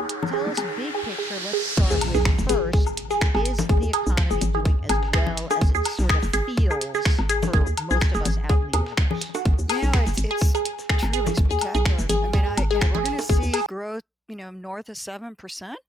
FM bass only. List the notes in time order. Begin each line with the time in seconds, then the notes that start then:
0.23 B1
0.47 F#1
0.57 G#1
1.77 G#1
1.91 D#2
2.15 B1
2.39 F#1
2.49 G#1
3.35 G#1
3.69 G#1
3.83 D#2
4.07 B1
4.31 F#1
4.41 G#1
4.79 G#2
4.89 G#1
5.61 G#1
5.75 D#2
5.99 B1
6.23 F#1
6.33 G#1
7.19 G#1
7.53 G#1
7.67 D#2
7.91 B1
8.15 F#1
8.26 G#1
8.49 D#2
8.74 D#2
9.45 G#1
9.59 D#2
9.83 B1
10.07 F#1
10.17 G#1
11.03 G#1
11.37 G#1
11.51 D#2
11.75 B1
11.99 F#1
12.10 G#1
12.47 G#2
12.57 G#1
13.29 G#1
13.43 D#2